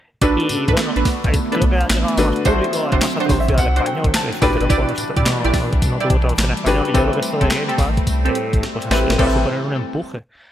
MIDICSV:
0, 0, Header, 1, 6, 480
1, 0, Start_track
1, 0, Tempo, 560748
1, 184, Time_signature, 4, 2, 24, 8
1, 8721, End_track
2, 0, Start_track
2, 0, Title_t, "Analog polysynth"
2, 0, Program_c, 0, 90
2, 186, Note_on_c, 0, 62, 102
2, 190, Note_on_c, 0, 69, 85
2, 191, Note_on_c, 0, 71, 106
2, 359, Note_off_c, 0, 62, 0
2, 361, Note_off_c, 0, 69, 0
2, 362, Note_off_c, 0, 71, 0
2, 583, Note_on_c, 0, 62, 81
2, 587, Note_on_c, 0, 69, 74
2, 588, Note_on_c, 0, 71, 94
2, 693, Note_off_c, 0, 62, 0
2, 695, Note_off_c, 0, 69, 0
2, 695, Note_off_c, 0, 71, 0
2, 823, Note_on_c, 0, 62, 77
2, 826, Note_on_c, 0, 69, 70
2, 828, Note_on_c, 0, 71, 87
2, 933, Note_off_c, 0, 62, 0
2, 935, Note_off_c, 0, 69, 0
2, 935, Note_off_c, 0, 71, 0
2, 1299, Note_on_c, 0, 62, 81
2, 1302, Note_on_c, 0, 69, 72
2, 1305, Note_on_c, 0, 71, 84
2, 1411, Note_off_c, 0, 62, 0
2, 1412, Note_off_c, 0, 69, 0
2, 1414, Note_off_c, 0, 71, 0
2, 2101, Note_on_c, 0, 62, 91
2, 2101, Note_on_c, 0, 66, 88
2, 2104, Note_on_c, 0, 72, 105
2, 2277, Note_off_c, 0, 62, 0
2, 2277, Note_off_c, 0, 66, 0
2, 2278, Note_off_c, 0, 72, 0
2, 2499, Note_on_c, 0, 62, 83
2, 2503, Note_on_c, 0, 66, 73
2, 2505, Note_on_c, 0, 72, 84
2, 2611, Note_off_c, 0, 62, 0
2, 2613, Note_off_c, 0, 66, 0
2, 2614, Note_off_c, 0, 72, 0
2, 2740, Note_on_c, 0, 62, 83
2, 2742, Note_on_c, 0, 66, 73
2, 2744, Note_on_c, 0, 72, 87
2, 2851, Note_off_c, 0, 62, 0
2, 2852, Note_off_c, 0, 66, 0
2, 2853, Note_off_c, 0, 72, 0
2, 3220, Note_on_c, 0, 62, 76
2, 3223, Note_on_c, 0, 66, 72
2, 3227, Note_on_c, 0, 72, 87
2, 3331, Note_off_c, 0, 62, 0
2, 3333, Note_off_c, 0, 66, 0
2, 3335, Note_off_c, 0, 72, 0
2, 3781, Note_on_c, 0, 64, 78
2, 3782, Note_on_c, 0, 67, 70
2, 3785, Note_on_c, 0, 74, 89
2, 3957, Note_off_c, 0, 64, 0
2, 3957, Note_off_c, 0, 67, 0
2, 3959, Note_off_c, 0, 74, 0
2, 4018, Note_on_c, 0, 64, 93
2, 4021, Note_on_c, 0, 67, 88
2, 4023, Note_on_c, 0, 74, 115
2, 4195, Note_off_c, 0, 64, 0
2, 4197, Note_off_c, 0, 67, 0
2, 4198, Note_off_c, 0, 74, 0
2, 4420, Note_on_c, 0, 64, 78
2, 4423, Note_on_c, 0, 67, 74
2, 4426, Note_on_c, 0, 74, 88
2, 4531, Note_off_c, 0, 64, 0
2, 4533, Note_off_c, 0, 67, 0
2, 4534, Note_off_c, 0, 74, 0
2, 4660, Note_on_c, 0, 64, 83
2, 4665, Note_on_c, 0, 67, 76
2, 4668, Note_on_c, 0, 74, 90
2, 4772, Note_off_c, 0, 64, 0
2, 4774, Note_off_c, 0, 67, 0
2, 4775, Note_off_c, 0, 74, 0
2, 5140, Note_on_c, 0, 64, 80
2, 5143, Note_on_c, 0, 67, 69
2, 5144, Note_on_c, 0, 74, 83
2, 5251, Note_off_c, 0, 64, 0
2, 5253, Note_off_c, 0, 67, 0
2, 5253, Note_off_c, 0, 74, 0
2, 5940, Note_on_c, 0, 60, 93
2, 5942, Note_on_c, 0, 67, 87
2, 5944, Note_on_c, 0, 69, 103
2, 6117, Note_off_c, 0, 60, 0
2, 6117, Note_off_c, 0, 67, 0
2, 6118, Note_off_c, 0, 69, 0
2, 6340, Note_on_c, 0, 60, 80
2, 6340, Note_on_c, 0, 67, 68
2, 6344, Note_on_c, 0, 69, 89
2, 6451, Note_off_c, 0, 60, 0
2, 6452, Note_off_c, 0, 67, 0
2, 6454, Note_off_c, 0, 69, 0
2, 6576, Note_on_c, 0, 60, 80
2, 6578, Note_on_c, 0, 67, 76
2, 6582, Note_on_c, 0, 69, 91
2, 6689, Note_off_c, 0, 60, 0
2, 6690, Note_off_c, 0, 67, 0
2, 6692, Note_off_c, 0, 69, 0
2, 7061, Note_on_c, 0, 60, 76
2, 7063, Note_on_c, 0, 67, 73
2, 7065, Note_on_c, 0, 69, 78
2, 7172, Note_off_c, 0, 60, 0
2, 7173, Note_off_c, 0, 67, 0
2, 7174, Note_off_c, 0, 69, 0
2, 7623, Note_on_c, 0, 60, 73
2, 7626, Note_on_c, 0, 67, 67
2, 7626, Note_on_c, 0, 69, 84
2, 7798, Note_off_c, 0, 60, 0
2, 7799, Note_off_c, 0, 67, 0
2, 7799, Note_off_c, 0, 69, 0
2, 7860, Note_on_c, 0, 60, 90
2, 7863, Note_on_c, 0, 67, 84
2, 7868, Note_on_c, 0, 69, 95
2, 8055, Note_off_c, 0, 60, 0
2, 8057, Note_off_c, 0, 67, 0
2, 8059, Note_off_c, 0, 69, 0
2, 8721, End_track
3, 0, Start_track
3, 0, Title_t, "Grand piano"
3, 0, Program_c, 1, 0
3, 185, Note_on_c, 1, 62, 94
3, 190, Note_on_c, 1, 66, 82
3, 191, Note_on_c, 1, 69, 84
3, 195, Note_on_c, 1, 71, 95
3, 344, Control_c, 1, 64, 127
3, 846, Note_off_c, 1, 62, 0
3, 848, Note_off_c, 1, 66, 0
3, 849, Note_off_c, 1, 69, 0
3, 850, Note_off_c, 1, 71, 0
3, 1864, Note_on_c, 1, 62, 92
3, 1868, Note_on_c, 1, 66, 82
3, 1871, Note_on_c, 1, 69, 83
3, 1872, Note_on_c, 1, 71, 93
3, 2049, Note_off_c, 1, 62, 0
3, 2051, Note_off_c, 1, 66, 0
3, 2052, Note_off_c, 1, 69, 0
3, 2053, Note_off_c, 1, 71, 0
3, 2106, Note_on_c, 1, 64, 95
3, 2109, Note_on_c, 1, 66, 83
3, 2111, Note_on_c, 1, 69, 80
3, 2113, Note_on_c, 1, 72, 97
3, 2116, Control_c, 1, 64, 0
3, 2259, Control_c, 1, 64, 127
3, 2766, Note_off_c, 1, 64, 0
3, 2768, Note_off_c, 1, 66, 0
3, 2768, Note_off_c, 1, 69, 0
3, 2770, Note_off_c, 1, 72, 0
3, 2826, Note_on_c, 1, 72, 71
3, 2899, Note_off_c, 1, 72, 0
3, 2911, Note_on_c, 1, 76, 74
3, 3056, Note_off_c, 1, 76, 0
3, 3068, Note_on_c, 1, 78, 84
3, 3289, Note_off_c, 1, 78, 0
3, 3311, Note_on_c, 1, 79, 73
3, 3531, Note_off_c, 1, 79, 0
3, 3546, Note_on_c, 1, 81, 75
3, 3768, Note_off_c, 1, 81, 0
3, 3780, Note_on_c, 1, 62, 95
3, 3784, Note_on_c, 1, 66, 86
3, 3785, Note_on_c, 1, 83, 77
3, 3786, Note_on_c, 1, 67, 91
3, 3790, Note_on_c, 1, 71, 108
3, 3796, Control_c, 1, 64, 0
3, 3961, Control_c, 1, 64, 127
3, 4008, Note_off_c, 1, 83, 0
3, 4566, Note_off_c, 1, 62, 0
3, 4568, Note_off_c, 1, 66, 0
3, 4569, Note_off_c, 1, 67, 0
3, 4571, Note_off_c, 1, 71, 0
3, 5701, Note_on_c, 1, 62, 91
3, 5705, Note_on_c, 1, 66, 79
3, 5707, Note_on_c, 1, 67, 83
3, 5711, Note_on_c, 1, 71, 105
3, 5888, Note_off_c, 1, 62, 0
3, 5890, Note_off_c, 1, 66, 0
3, 5890, Note_off_c, 1, 67, 0
3, 5893, Note_off_c, 1, 71, 0
3, 5941, Note_on_c, 1, 60, 93
3, 5945, Note_on_c, 1, 64, 80
3, 5949, Note_on_c, 1, 67, 78
3, 5952, Note_on_c, 1, 71, 91
3, 5956, Control_c, 1, 64, 0
3, 6085, Control_c, 1, 64, 127
3, 6604, Note_off_c, 1, 60, 0
3, 6606, Note_off_c, 1, 64, 0
3, 6608, Note_off_c, 1, 67, 0
3, 6609, Note_off_c, 1, 71, 0
3, 7627, Note_on_c, 1, 60, 89
3, 7631, Note_on_c, 1, 64, 78
3, 7633, Note_on_c, 1, 67, 82
3, 7637, Note_on_c, 1, 71, 96
3, 7810, Note_off_c, 1, 60, 0
3, 7813, Note_off_c, 1, 64, 0
3, 7814, Note_off_c, 1, 67, 0
3, 7816, Note_off_c, 1, 71, 0
3, 7867, Note_on_c, 1, 64, 77
3, 7867, Note_on_c, 1, 71, 91
3, 7869, Note_on_c, 1, 60, 85
3, 7870, Note_on_c, 1, 67, 81
3, 7874, Control_c, 1, 64, 0
3, 8089, Note_off_c, 1, 64, 0
3, 8089, Note_off_c, 1, 71, 0
3, 8090, Note_off_c, 1, 60, 0
3, 8090, Note_off_c, 1, 67, 0
3, 8721, End_track
4, 0, Start_track
4, 0, Title_t, "Analog synth pad"
4, 0, Program_c, 2, 89
4, 188, Note_on_c, 2, 57, 68
4, 188, Note_on_c, 2, 59, 84
4, 189, Note_on_c, 2, 50, 74
4, 2086, Note_off_c, 2, 59, 0
4, 2087, Note_off_c, 2, 57, 0
4, 2100, Note_on_c, 2, 54, 71
4, 2101, Note_on_c, 2, 60, 86
4, 3752, Note_off_c, 2, 50, 0
4, 3765, Note_off_c, 2, 54, 0
4, 3765, Note_off_c, 2, 60, 0
4, 3786, Note_on_c, 2, 62, 93
4, 3787, Note_on_c, 2, 52, 82
4, 3789, Note_on_c, 2, 55, 76
4, 5923, Note_off_c, 2, 62, 0
4, 5924, Note_off_c, 2, 52, 0
4, 5947, Note_on_c, 2, 57, 68
4, 5947, Note_on_c, 2, 60, 85
4, 7832, Note_off_c, 2, 55, 0
4, 7846, Note_off_c, 2, 57, 0
4, 7846, Note_off_c, 2, 60, 0
4, 7869, Note_on_c, 2, 45, 76
4, 7870, Note_on_c, 2, 52, 67
4, 7870, Note_on_c, 2, 55, 67
4, 7870, Note_on_c, 2, 60, 80
4, 8090, Note_off_c, 2, 45, 0
4, 8090, Note_off_c, 2, 52, 0
4, 8090, Note_off_c, 2, 55, 0
4, 8090, Note_off_c, 2, 60, 0
4, 8721, End_track
5, 0, Start_track
5, 0, Title_t, "Analog synth bass"
5, 0, Program_c, 3, 38
5, 187, Note_on_c, 3, 33, 103
5, 313, Note_off_c, 3, 33, 0
5, 427, Note_on_c, 3, 45, 52
5, 490, Note_off_c, 3, 45, 0
5, 583, Note_on_c, 3, 45, 115
5, 648, Note_off_c, 3, 45, 0
5, 822, Note_on_c, 3, 33, 89
5, 887, Note_off_c, 3, 33, 0
5, 1064, Note_on_c, 3, 35, 83
5, 1128, Note_off_c, 3, 35, 0
5, 1384, Note_on_c, 3, 35, 93
5, 1576, Note_off_c, 3, 35, 0
5, 1623, Note_on_c, 3, 33, 89
5, 1751, Note_off_c, 3, 33, 0
5, 1861, Note_on_c, 3, 32, 102
5, 1990, Note_off_c, 3, 32, 0
5, 2103, Note_on_c, 3, 33, 113
5, 2231, Note_off_c, 3, 33, 0
5, 2500, Note_on_c, 3, 30, 96
5, 2566, Note_off_c, 3, 30, 0
5, 2821, Note_on_c, 3, 33, 89
5, 3062, Note_on_c, 3, 36, 109
5, 3075, Note_off_c, 3, 33, 0
5, 3255, Note_off_c, 3, 36, 0
5, 3460, Note_on_c, 3, 33, 87
5, 3526, Note_off_c, 3, 33, 0
5, 3782, Note_on_c, 3, 33, 109
5, 3911, Note_off_c, 3, 33, 0
5, 3938, Note_on_c, 3, 32, 96
5, 4005, Note_off_c, 3, 32, 0
5, 4024, Note_on_c, 3, 33, 113
5, 4152, Note_off_c, 3, 33, 0
5, 4260, Note_on_c, 3, 45, 49
5, 4325, Note_off_c, 3, 45, 0
5, 4424, Note_on_c, 3, 45, 106
5, 4488, Note_off_c, 3, 45, 0
5, 4661, Note_on_c, 3, 33, 100
5, 4726, Note_off_c, 3, 33, 0
5, 4903, Note_on_c, 3, 35, 94
5, 4967, Note_off_c, 3, 35, 0
5, 5222, Note_on_c, 3, 35, 89
5, 5415, Note_off_c, 3, 35, 0
5, 5459, Note_on_c, 3, 33, 99
5, 5589, Note_off_c, 3, 33, 0
5, 5700, Note_on_c, 3, 32, 92
5, 5829, Note_off_c, 3, 32, 0
5, 5944, Note_on_c, 3, 33, 104
5, 6072, Note_off_c, 3, 33, 0
5, 6344, Note_on_c, 3, 31, 92
5, 6408, Note_off_c, 3, 31, 0
5, 6663, Note_on_c, 3, 33, 95
5, 6855, Note_off_c, 3, 33, 0
5, 6905, Note_on_c, 3, 36, 100
5, 7096, Note_off_c, 3, 36, 0
5, 7303, Note_on_c, 3, 33, 94
5, 7368, Note_off_c, 3, 33, 0
5, 7621, Note_on_c, 3, 33, 103
5, 7750, Note_off_c, 3, 33, 0
5, 7782, Note_on_c, 3, 32, 86
5, 7847, Note_off_c, 3, 32, 0
5, 7867, Note_on_c, 3, 33, 105
5, 8089, Note_off_c, 3, 33, 0
5, 8721, End_track
6, 0, Start_track
6, 0, Title_t, "Drums"
6, 184, Note_on_c, 9, 42, 75
6, 184, Note_on_c, 9, 54, 72
6, 185, Note_on_c, 9, 36, 116
6, 270, Note_off_c, 9, 42, 0
6, 270, Note_off_c, 9, 54, 0
6, 271, Note_off_c, 9, 36, 0
6, 341, Note_on_c, 9, 42, 47
6, 422, Note_off_c, 9, 42, 0
6, 422, Note_on_c, 9, 42, 82
6, 422, Note_on_c, 9, 54, 69
6, 507, Note_off_c, 9, 54, 0
6, 508, Note_off_c, 9, 42, 0
6, 581, Note_on_c, 9, 42, 55
6, 585, Note_on_c, 9, 36, 97
6, 661, Note_on_c, 9, 54, 83
6, 662, Note_on_c, 9, 38, 103
6, 664, Note_off_c, 9, 42, 0
6, 664, Note_on_c, 9, 42, 63
6, 665, Note_on_c, 9, 39, 82
6, 670, Note_off_c, 9, 36, 0
6, 747, Note_off_c, 9, 38, 0
6, 747, Note_off_c, 9, 54, 0
6, 749, Note_off_c, 9, 42, 0
6, 751, Note_off_c, 9, 39, 0
6, 823, Note_on_c, 9, 42, 50
6, 901, Note_on_c, 9, 36, 95
6, 903, Note_on_c, 9, 38, 65
6, 903, Note_on_c, 9, 54, 70
6, 906, Note_on_c, 9, 46, 73
6, 909, Note_off_c, 9, 42, 0
6, 987, Note_off_c, 9, 36, 0
6, 988, Note_off_c, 9, 38, 0
6, 988, Note_off_c, 9, 54, 0
6, 992, Note_off_c, 9, 46, 0
6, 1064, Note_on_c, 9, 36, 92
6, 1064, Note_on_c, 9, 42, 44
6, 1144, Note_off_c, 9, 36, 0
6, 1144, Note_off_c, 9, 42, 0
6, 1144, Note_on_c, 9, 36, 95
6, 1144, Note_on_c, 9, 42, 73
6, 1144, Note_on_c, 9, 54, 70
6, 1230, Note_off_c, 9, 36, 0
6, 1230, Note_off_c, 9, 42, 0
6, 1230, Note_off_c, 9, 54, 0
6, 1303, Note_on_c, 9, 42, 52
6, 1382, Note_on_c, 9, 36, 98
6, 1385, Note_off_c, 9, 42, 0
6, 1385, Note_on_c, 9, 42, 77
6, 1468, Note_off_c, 9, 36, 0
6, 1471, Note_off_c, 9, 42, 0
6, 1546, Note_on_c, 9, 42, 52
6, 1624, Note_off_c, 9, 42, 0
6, 1624, Note_on_c, 9, 42, 71
6, 1625, Note_on_c, 9, 38, 124
6, 1625, Note_on_c, 9, 54, 92
6, 1629, Note_on_c, 9, 39, 98
6, 1710, Note_off_c, 9, 42, 0
6, 1710, Note_off_c, 9, 54, 0
6, 1711, Note_off_c, 9, 38, 0
6, 1715, Note_off_c, 9, 39, 0
6, 1783, Note_on_c, 9, 42, 58
6, 1860, Note_on_c, 9, 54, 75
6, 1863, Note_on_c, 9, 46, 83
6, 1869, Note_off_c, 9, 42, 0
6, 1946, Note_off_c, 9, 54, 0
6, 1949, Note_off_c, 9, 46, 0
6, 2020, Note_on_c, 9, 42, 46
6, 2097, Note_off_c, 9, 42, 0
6, 2097, Note_on_c, 9, 42, 75
6, 2098, Note_on_c, 9, 54, 69
6, 2102, Note_on_c, 9, 36, 118
6, 2183, Note_off_c, 9, 42, 0
6, 2183, Note_off_c, 9, 54, 0
6, 2187, Note_off_c, 9, 36, 0
6, 2262, Note_on_c, 9, 42, 45
6, 2337, Note_off_c, 9, 42, 0
6, 2337, Note_on_c, 9, 42, 83
6, 2337, Note_on_c, 9, 54, 65
6, 2423, Note_off_c, 9, 42, 0
6, 2423, Note_off_c, 9, 54, 0
6, 2499, Note_on_c, 9, 42, 53
6, 2502, Note_on_c, 9, 36, 98
6, 2580, Note_on_c, 9, 38, 107
6, 2580, Note_on_c, 9, 54, 92
6, 2583, Note_off_c, 9, 42, 0
6, 2583, Note_on_c, 9, 42, 63
6, 2584, Note_on_c, 9, 39, 79
6, 2588, Note_off_c, 9, 36, 0
6, 2666, Note_off_c, 9, 38, 0
6, 2666, Note_off_c, 9, 54, 0
6, 2668, Note_off_c, 9, 42, 0
6, 2670, Note_off_c, 9, 39, 0
6, 2741, Note_on_c, 9, 42, 48
6, 2820, Note_on_c, 9, 36, 104
6, 2821, Note_on_c, 9, 54, 70
6, 2824, Note_on_c, 9, 46, 74
6, 2827, Note_off_c, 9, 42, 0
6, 2905, Note_off_c, 9, 36, 0
6, 2907, Note_off_c, 9, 54, 0
6, 2910, Note_off_c, 9, 46, 0
6, 2982, Note_on_c, 9, 42, 42
6, 2983, Note_on_c, 9, 36, 99
6, 3062, Note_off_c, 9, 36, 0
6, 3062, Note_off_c, 9, 42, 0
6, 3062, Note_on_c, 9, 36, 88
6, 3062, Note_on_c, 9, 42, 76
6, 3062, Note_on_c, 9, 54, 72
6, 3147, Note_off_c, 9, 42, 0
6, 3147, Note_off_c, 9, 54, 0
6, 3148, Note_off_c, 9, 36, 0
6, 3220, Note_on_c, 9, 42, 52
6, 3305, Note_off_c, 9, 42, 0
6, 3305, Note_on_c, 9, 42, 78
6, 3390, Note_off_c, 9, 42, 0
6, 3460, Note_on_c, 9, 36, 104
6, 3462, Note_on_c, 9, 42, 49
6, 3544, Note_off_c, 9, 42, 0
6, 3544, Note_on_c, 9, 42, 76
6, 3545, Note_on_c, 9, 54, 91
6, 3546, Note_off_c, 9, 36, 0
6, 3546, Note_on_c, 9, 38, 120
6, 3550, Note_on_c, 9, 39, 99
6, 3630, Note_off_c, 9, 42, 0
6, 3631, Note_off_c, 9, 38, 0
6, 3631, Note_off_c, 9, 54, 0
6, 3635, Note_off_c, 9, 39, 0
6, 3703, Note_on_c, 9, 42, 53
6, 3781, Note_on_c, 9, 54, 69
6, 3782, Note_on_c, 9, 36, 101
6, 3785, Note_on_c, 9, 46, 80
6, 3788, Note_off_c, 9, 42, 0
6, 3867, Note_off_c, 9, 54, 0
6, 3868, Note_off_c, 9, 36, 0
6, 3870, Note_off_c, 9, 46, 0
6, 3942, Note_on_c, 9, 42, 47
6, 4023, Note_on_c, 9, 36, 124
6, 4024, Note_off_c, 9, 42, 0
6, 4024, Note_on_c, 9, 42, 78
6, 4024, Note_on_c, 9, 54, 73
6, 4108, Note_off_c, 9, 36, 0
6, 4109, Note_off_c, 9, 42, 0
6, 4110, Note_off_c, 9, 54, 0
6, 4183, Note_on_c, 9, 42, 49
6, 4260, Note_off_c, 9, 42, 0
6, 4260, Note_on_c, 9, 42, 85
6, 4260, Note_on_c, 9, 54, 70
6, 4346, Note_off_c, 9, 42, 0
6, 4346, Note_off_c, 9, 54, 0
6, 4421, Note_on_c, 9, 42, 58
6, 4423, Note_on_c, 9, 36, 102
6, 4502, Note_on_c, 9, 38, 103
6, 4502, Note_on_c, 9, 54, 90
6, 4505, Note_off_c, 9, 42, 0
6, 4505, Note_on_c, 9, 42, 66
6, 4506, Note_on_c, 9, 39, 82
6, 4508, Note_off_c, 9, 36, 0
6, 4588, Note_off_c, 9, 38, 0
6, 4588, Note_off_c, 9, 54, 0
6, 4590, Note_off_c, 9, 42, 0
6, 4592, Note_off_c, 9, 39, 0
6, 4661, Note_on_c, 9, 42, 54
6, 4739, Note_on_c, 9, 36, 102
6, 4739, Note_on_c, 9, 38, 67
6, 4739, Note_on_c, 9, 54, 72
6, 4743, Note_on_c, 9, 46, 78
6, 4747, Note_off_c, 9, 42, 0
6, 4825, Note_off_c, 9, 36, 0
6, 4825, Note_off_c, 9, 38, 0
6, 4825, Note_off_c, 9, 54, 0
6, 4828, Note_off_c, 9, 46, 0
6, 4901, Note_on_c, 9, 42, 46
6, 4902, Note_on_c, 9, 36, 98
6, 4982, Note_off_c, 9, 36, 0
6, 4982, Note_off_c, 9, 42, 0
6, 4982, Note_on_c, 9, 36, 100
6, 4982, Note_on_c, 9, 42, 77
6, 4983, Note_on_c, 9, 54, 73
6, 5068, Note_off_c, 9, 36, 0
6, 5068, Note_off_c, 9, 42, 0
6, 5068, Note_off_c, 9, 54, 0
6, 5140, Note_on_c, 9, 42, 52
6, 5222, Note_on_c, 9, 36, 103
6, 5223, Note_off_c, 9, 42, 0
6, 5223, Note_on_c, 9, 42, 74
6, 5307, Note_off_c, 9, 36, 0
6, 5309, Note_off_c, 9, 42, 0
6, 5386, Note_on_c, 9, 42, 53
6, 5465, Note_off_c, 9, 42, 0
6, 5465, Note_on_c, 9, 42, 69
6, 5466, Note_on_c, 9, 54, 91
6, 5467, Note_on_c, 9, 38, 127
6, 5471, Note_on_c, 9, 39, 91
6, 5551, Note_off_c, 9, 42, 0
6, 5552, Note_off_c, 9, 38, 0
6, 5552, Note_off_c, 9, 54, 0
6, 5556, Note_off_c, 9, 39, 0
6, 5625, Note_on_c, 9, 42, 58
6, 5702, Note_on_c, 9, 54, 69
6, 5706, Note_on_c, 9, 46, 82
6, 5711, Note_off_c, 9, 42, 0
6, 5788, Note_off_c, 9, 54, 0
6, 5791, Note_off_c, 9, 46, 0
6, 5865, Note_on_c, 9, 42, 45
6, 5945, Note_on_c, 9, 36, 126
6, 5947, Note_off_c, 9, 42, 0
6, 5947, Note_on_c, 9, 42, 75
6, 5947, Note_on_c, 9, 54, 73
6, 6030, Note_off_c, 9, 36, 0
6, 6032, Note_off_c, 9, 42, 0
6, 6033, Note_off_c, 9, 54, 0
6, 6104, Note_on_c, 9, 42, 45
6, 6184, Note_on_c, 9, 54, 65
6, 6185, Note_off_c, 9, 42, 0
6, 6185, Note_on_c, 9, 42, 91
6, 6270, Note_off_c, 9, 42, 0
6, 6270, Note_off_c, 9, 54, 0
6, 6344, Note_on_c, 9, 36, 100
6, 6344, Note_on_c, 9, 42, 53
6, 6424, Note_on_c, 9, 38, 117
6, 6424, Note_on_c, 9, 54, 85
6, 6427, Note_off_c, 9, 42, 0
6, 6427, Note_on_c, 9, 42, 58
6, 6428, Note_on_c, 9, 39, 88
6, 6430, Note_off_c, 9, 36, 0
6, 6510, Note_off_c, 9, 38, 0
6, 6510, Note_off_c, 9, 54, 0
6, 6512, Note_off_c, 9, 42, 0
6, 6514, Note_off_c, 9, 39, 0
6, 6586, Note_on_c, 9, 42, 48
6, 6662, Note_on_c, 9, 36, 107
6, 6664, Note_on_c, 9, 54, 69
6, 6667, Note_on_c, 9, 46, 70
6, 6671, Note_off_c, 9, 42, 0
6, 6747, Note_off_c, 9, 36, 0
6, 6749, Note_off_c, 9, 54, 0
6, 6752, Note_off_c, 9, 46, 0
6, 6825, Note_on_c, 9, 36, 96
6, 6827, Note_on_c, 9, 42, 47
6, 6906, Note_off_c, 9, 36, 0
6, 6906, Note_on_c, 9, 36, 91
6, 6908, Note_off_c, 9, 42, 0
6, 6908, Note_on_c, 9, 42, 72
6, 6908, Note_on_c, 9, 54, 69
6, 6991, Note_off_c, 9, 36, 0
6, 6994, Note_off_c, 9, 42, 0
6, 6994, Note_off_c, 9, 54, 0
6, 7067, Note_on_c, 9, 42, 54
6, 7149, Note_off_c, 9, 42, 0
6, 7149, Note_on_c, 9, 42, 72
6, 7235, Note_off_c, 9, 42, 0
6, 7304, Note_on_c, 9, 36, 96
6, 7307, Note_on_c, 9, 42, 52
6, 7389, Note_off_c, 9, 36, 0
6, 7390, Note_off_c, 9, 42, 0
6, 7390, Note_on_c, 9, 38, 62
6, 7390, Note_on_c, 9, 42, 69
6, 7475, Note_off_c, 9, 38, 0
6, 7476, Note_off_c, 9, 42, 0
6, 7549, Note_on_c, 9, 42, 54
6, 7629, Note_on_c, 9, 38, 102
6, 7630, Note_on_c, 9, 46, 83
6, 7635, Note_off_c, 9, 42, 0
6, 7714, Note_off_c, 9, 38, 0
6, 7716, Note_off_c, 9, 46, 0
6, 7789, Note_on_c, 9, 42, 47
6, 7791, Note_on_c, 9, 38, 94
6, 7867, Note_on_c, 9, 36, 112
6, 7868, Note_on_c, 9, 49, 90
6, 7874, Note_off_c, 9, 42, 0
6, 7877, Note_off_c, 9, 38, 0
6, 7952, Note_off_c, 9, 36, 0
6, 7954, Note_off_c, 9, 49, 0
6, 8721, End_track
0, 0, End_of_file